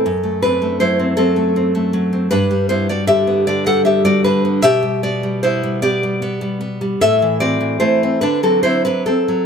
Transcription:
\new Staff \with { instrumentName = "Nylon-string guitar" } { \time 6/8 \key g \major \tempo 4. = 52 << { a'8 <d' b'>8 <e' c''>8 <c' a'>4. | <d' b'>8 <e' c''>16 <fis' d''>16 <g' e''>8 <g' d''>16 <a' fis''>16 <g' e''>16 <fis' d''>16 <d' b'>8 | <g' e''>8 <fis' d''>8 <e' c''>8 <g' d''>4. | <a' e''>8 <fis' d''>8 <e' c''>8 <d' b'>16 <c' a'>16 <e' c''>16 <d' b'>16 <c' a'>8 | } \\ { fis,16 a16 c'16 a16 fis16 c'16 fis16 a16 c'16 a16 fis16 c'16 | g,16 g16 b16 g16 d16 b16 d16 g16 b16 g16 d16 b16 | b,16 g16 b16 g16 b16 g16 b16 g16 b16 g16 b16 g16 | a,16 e16 c'16 e16 a16 c'16 d16 fis16 c'16 fis8 fis16 | } >> }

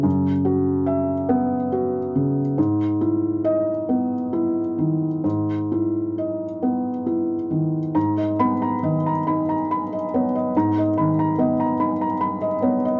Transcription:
<<
  \new Staff \with { instrumentName = "Felt piano" } { \time 6/8 \key gis \minor \tempo 4. = 47 << { r2. | r2. | r2. | ais''16 dis''8 ais''16 dis''16 ais''16 b''16 ais''16 b''16 dis''16 cis''16 dis''16 |
ais''16 dis''16 b''16 ais''16 dis''16 ais''16 b''16 ais''16 b''16 dis''16 cis''16 dis''16 | } \\ { r2. | r4 dis''4 r4 | r2. | r8 b''8 r2 |
r2. | } >> }
  \new Staff \with { instrumentName = "Felt piano" } { \time 6/8 \key gis \minor <fis, cis>8 fis'8 e''8 b8 fis'8 cis8 | gis,8 e'4 b8 e'8 dis8 | gis,8 e'8 dis''8 b8 e'8 dis8 | gis,8 b8 dis8 dis'4 b8 |
gis,8 dis8 b8 dis'4 b8 | }
>>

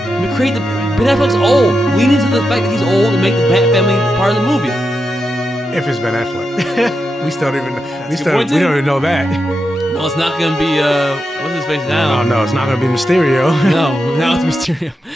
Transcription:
<<
  \new Staff \with { instrumentName = "Violin" } { \time 3/4 \key cis \mixolydian \tempo 4 = 63 eis''4 cis''2 | fis''4 dis''8 cis''8 cis''8 dis''8 | eis''4 cis''8 ais''8 gis''4 | fis''16 ais''16 cis'''16 fis'''16 cis'''16 ais''16 fis''16 ais''16 cis'''16 fis'''16 cis'''16 ais''16 |
cis''16 eis''16 gis''16 b''16 gis''16 eis''16 cis''16 eis''16 gis''16 b''16 gis''16 eis''16 | }
  \new Staff \with { instrumentName = "Violin" } { \time 3/4 \key cis \mixolydian cis''4 b'8 cis''4.~ | cis''2 dis''4 | eis''2~ eis''8 r8 | r4 cis''4 dis''8 cis''8~ |
cis''4 b'8 cis''4. | }
  \new Staff \with { instrumentName = "Viola" } { \time 3/4 \key cis \mixolydian eis'16 cis'16 dis'8 eis'4 cis'8 dis'16 eis'16 | cis'8 ais'8 gis'4 fis'4 | eis'2 r8 cis'16 dis'16 | cis'8 ais'8 gis'4 fis'4 |
eis'8 dis'16 fis'16 eis'4 cis'16 ais16 b16 dis'16 | }
  \new Staff \with { instrumentName = "Cello" } { \clef bass \time 3/4 \key cis \mixolydian gis,2. | ais,2 b,4 | cis2. | fis,4 r2 |
gis,4 r2 | }
>>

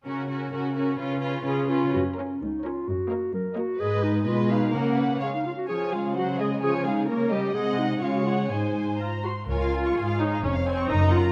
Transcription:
<<
  \new Staff \with { instrumentName = "Violin section" } { \time 2/4 \key fis \major \tempo 4 = 128 ais'8 ais'8 ais'8 ais'8 | b'8 b'8 b'8 b'8 | r8 cis''8 r8 cis''8 | r8 dis''8 r8 dis''8 |
dis''4 dis''8 eis''8 | fis''4 eis''8 r8 | \key des \major gis''8 eis''8 ges''8 ees''8 | aes''8 f''8 des''8 ees''8 |
ges''4 f''8 ges''8 | aes''4 bes''8 c'''8 | bes'4 aes'4 | des''4 bes'4 | }
  \new Staff \with { instrumentName = "Violin section" } { \time 2/4 \key fis \major << { r2 | r2 | r2 | r2 |
r2 | r2 | \key des \major r2 | r2 |
r2 | r2 | des''16 f''16 aes''16 des'''16 aes''16 f''16 des''16 f''16 | des''16 f''16 aes''16 des'''16 bes'16 ees''16 ges''16 bes''16 | } \\ { fis'8 fis'8 fis'8 fis'8 | eis'8 eis'8 eis'8 eis'8 | r8 ais'8 r8 ais'8 | r8 ais'8 r8 ais'8 |
b'4 b'4 | ais'8 b'8 cis''8 r8 | cis''8 gis'8 c''8 aes'8 | des''8 aes'8 bes'8 g'8 |
ees''4 des''4 | c''4. r8 | aes''2~ | aes''4 bes''4 | } >> }
  \new Staff \with { instrumentName = "Clarinet" } { \time 2/4 \key fis \major r2 | r4 gis'8 eis'8 | fis'8 cis'8 dis'8 eis'8 | fis'4 ais'8 fis'8 |
gis'8 dis'8 eis'8 dis'8 | cis'4 r16 dis'16 eis'16 fis'16 | \key des \major gis'8 eis'8 ges'8 aes'8 | aes'8 ees'8 bes'8 g'8 |
aes'8 ees'8 f'16 ges'16 f'8 | ees'4 r4 | r2 | r2 | }
  \new Staff \with { instrumentName = "Viola section" } { \time 2/4 \key fis \major cis'8 cis'8 cis'8 cis'8 | cis'8 cis'8 cis'8 cis'8 | r8 cis'8 r8 cis'8 | r8 ais8 r8 ais8 |
gis4 gis4 | ais4 gis8 r8 | \key des \major eis8 gis8 ges8 aes8 | f8 aes8 bes8 g8 |
aes4 aes4 | aes4 f'8 ges'8 | f'4. ees'8 | des'8 c'8 ees'8 f'8 | }
  \new Staff \with { instrumentName = "Cello section" } { \clef bass \time 2/4 \key fis \major cis4 cis4 | cis4 cis4 | fis,4 cis,4 | fis,4 fis,4 |
gis,4 b,4 | cis4. r8 | \key des \major cis2~ | cis2 |
c4 des4 | aes,4. r8 | des,4 aes,4 | f,4 ges,4 | }
  \new Staff \with { instrumentName = "Double bass section" } { \clef bass \time 2/4 \key fis \major r2 | r2 | r2 | r2 |
r2 | r2 | \key des \major r2 | r2 |
r2 | r2 | des,4 r4 | f,,4 ges,,4 | }
>>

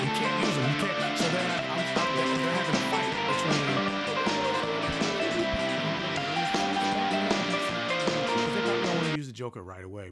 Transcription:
<<
  \new Staff \with { instrumentName = "Clean electric guitar" } { \time 4/4 \key g \dorian \tempo 4 = 157 a'8 c''8 d''8 e''8 d''8 f''4. | e''8 e''8 c''2~ c''8 a'8 | bes'8 c''8 d''8 e''16 d''16 d''8. c''16 bes'8. c''16 | d''8 d''4 e''2 r8 |
f''8 g''4 g''4 e''8 d''8 d''8~ | d''8 c''4 bes'2 r8 | }
  \new Staff \with { instrumentName = "Distorted electric guitar" } { \time 4/4 \key g \dorian <f a d' a'>8 <f a d' a'>8 <f a d' a'>8 <f a d' a'>8 <f a d' a'>8 <f a d' a'>8 <f a d' a'>8 <f a d' a'>8 | <e c' e' g'>8 <e c' e' g'>8 <e c' e' g'>8 <e c' e' g'>8 <e c' e' g'>8 <e c' e' g'>8 <e c' e' g'>8 <e c' e' g'>8 | <bes d' g'>8 <bes d' g'>8 <bes d' g'>8 <bes d' g'>8 <bes d' g'>8 <bes d' g'>8 <bes d' g'>8 <bes d' g'>8 | <e a d' a'>8 <e a d' a'>8 <e a d' a'>8 <e a d' a'>8 <g c' e' g'>8 <g c' e' g'>8 <g c' e' g'>8 <g c' e' g'>8 |
<bes d' g'>8 <d' g'>8 <bes d' g'>8 <d' g'>4. <bes d' g'>8 <d' g'>8 | <f bes d' f'>8 <bes d' f'>8 <f bes d' f'>8 <bes d' f'>4. <f bes d' f'>8 <bes ees' g'>8 | }
  \new Staff \with { instrumentName = "Overdriven electric guitar" } { \clef bass \time 4/4 \key g \dorian <d f a d'>8 <d f a d'>8 <d f a d'>8 <d f a d'>8 <d f a d'>8 <d f a d'>8 <d f a d'>8 <d f a d'>8 | <c g c' e'>8 <c g c' e'>8 <c g c' e'>8 <c g c' e'>8 <c g c' e'>8 <c g c' e'>8 <c g c' e'>8 <c g c' e'>8 | <g, d g bes d'>8 <g, d g bes d'>8 <g, d g bes d'>8 <g, d g bes d'>8 <g, d g bes d'>8 <g, d g bes d'>8 <g, d g bes d'>8 <g, d g bes d'>8 | <a, d e a e'>8 <a, d e a e'>8 <a, d e a e'>8 <a, d e a e'>8 <c g c' e'>8 <c g c' e'>8 <c g c' e'>8 <c g c' e'>8 |
g,8 bes8 g8 d'8 bes8 g8 d'8 g8 | bes,8 f8 d8 bes8 f8 d8 bes8 ees8 | }
  \new Staff \with { instrumentName = "Picked electric bass" } { \clef bass \time 4/4 \key g \dorian d,4. d16 d8 r16 d,16 r16 b,,4 | c,4. c16 c8 r16 c,16 r16 c,4 | g,,4. g,16 g,8 r16 g,,16 r16 gis,,4 | a,,4. a,16 bes,,16 c,8 c,8 a,,8 g,,8 |
g,,8 r8 g,8. g,8. g,8 r16 bes,,8 r16 | bes,,8 r8 bes,8. bes,8. bes,8 r16 c,16 ees,8 | }
  \new DrumStaff \with { instrumentName = "Drums" } \drummode { \time 4/4 <hh bd>8 hh8 <hh sn>16 bd16 hh8 <hh bd>8 hh8 <hh sn>8 hh16 hh16 | <hh bd>8 hh16 hh16 <hh sn>16 bd16 hh16 hh16 <hh bd>8 hh16 hh16 <hh sn>8 hh16 hh16 | <hh bd>8 hh8 <hh sn>16 bd16 hh8 <hh bd>8 hh8 <hh sn>8 hh16 hh16 | <hh bd>8 hh16 hh16 <hh sn>16 bd16 hh16 hh16 <hh bd>8 <hh bd>16 hh16 tommh8 bd8 |
<cymc bd>8 hh16 hh16 <hh bd sn>8 hh16 sn16 <hh bd>8 hh8 <hh bd sn>8 hh8 | <hh bd>8 hh16 hh16 <hh bd sn>8 hh16 sn16 <hh bd>8 hh8 <hh bd sn>8 hh8 | }
>>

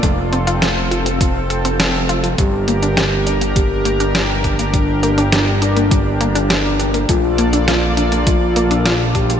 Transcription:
<<
  \new Staff \with { instrumentName = "Analog synth pad" } { \time 4/4 \key g \minor \tempo 4 = 102 <c' f' a'>1 | <d' g' bes'>1~ | <d' g' bes'>1 | <bes f' a' d''>1 | }
  \new Staff \with { instrumentName = "Soft synth lead" } { \time 4/4 \key g \minor r1 | g'2 g'4. d'8~ | d'4 d'2. | f'2 f'4. g'8 | }
  \new Staff \with { instrumentName = "Synth arpeggio sound" } { \time 4/4 \key g \minor a16 r16 c'16 f'16 a'16 r16 f'16 c'16 a16 r16 a'16 c'16 a''16 r16 f'16 f'16 | g16 r16 bes16 d'16 g'16 r16 d'16 bes16 g16 r16 bes16 d'16 g'16 r16 d'16 bes16 | g16 r16 bes16 d'16 g'16 r16 d'16 bes16 g16 r16 bes16 d'16 g'16 r16 d'16 bes16 | a16 r16 bes16 d'16 f'16 r16 d'16 bes16 a16 r16 bes16 d'16 f'16 r16 d'16 bes16 | }
  \new Staff \with { instrumentName = "Analog synth bass" } { \clef bass \time 4/4 \key g \minor f,,1 | g,,1~ | g,,1 | bes,,1 | }
  \new DrumStaff \with { instrumentName = "Drums" } \drummode { \time 4/4 <hh bd>8 hh16 hh16 <hh sn>8 hh16 hh16 <hh bd>8 hh16 hh16 <hh sn>8 hh16 hh16 | <hh bd>8 hh16 hh16 <hh sn>8 hh16 hh16 <hh bd>8 hh16 hh16 <hh sn>8 <hh bd>16 hh16 | <hh bd>8 hh16 hh16 <hh sn>8 hh16 hh16 <hh bd>8 hh16 hh16 <hh sn>8 hh16 hh16 | <hh bd>8 hh16 hh16 <hh sn>8 hh16 hh16 <hh bd>8 hh16 hh16 <hh sn>8 <hh bd>16 hh16 | }
>>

